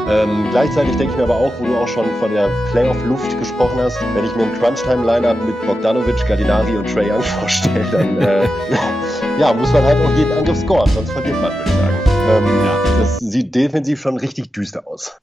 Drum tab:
HH |------|------|------|------|
SD |------|------|------|------|
BD |------|------|------|------|

HH |------|------|------|------|
SD |------|------|------|------|
BD |------|------|------|------|

HH |------|x-x-x-|x-x-x-|
SD |------|----o-|----o-|
BD |------|o-----|o-----|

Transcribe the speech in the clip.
gleichzeitig denke ich mir aber auch, wo du auch schon von der Playoff-Luft gesprochen hast, wenn ich mir ein Crunch-Time-Lineup mit Bogdanovic, Gallinari und Trey Young vorstelle, dann äh, ja, muss man halt auch jeden Angriff scoren, sonst verliert man, würde ich sagen. Ähm, ja. Das sieht defensiv schon richtig düster aus.